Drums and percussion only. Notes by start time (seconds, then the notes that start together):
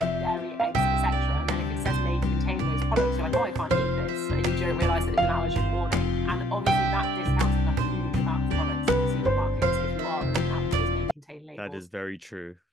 0.01 cajon slap
0.38 cajon slap
0.75 cajon bass
1.34 cajon slap
1.48 cajon slap
1.86 cajon bass
2.07 cajon slap
2.22 cajon bass, cajon slap
2.59 cajon slap
2.82 cajon slap
2.96 cajon slap
3.33 cajon bass
3.56 cajon bass
3.71 cajon bass
4.08 cajon slap
4.30 cajon slap
4.44 cajon slap, clap
4.81 cajon bass, clap
5.18 cajon slap
5.56 cajon bass
5.77 cajon slap
5.93 cajon slap, clap
6.30 cajon slap
6.66 cajon bass
7.04 cajon slap
7.41 cajon slap, clap
7.77 cajon bass
8.14 cajon bass, cajon slap
8.73 cajon slap
8.88 cajon slap, clap
9.25 cajon slap
9.62 cajon bass
9.99 cajon slap
10.21 cajon slap
10.35 cajon slap, clap
10.72 cajon bass, clap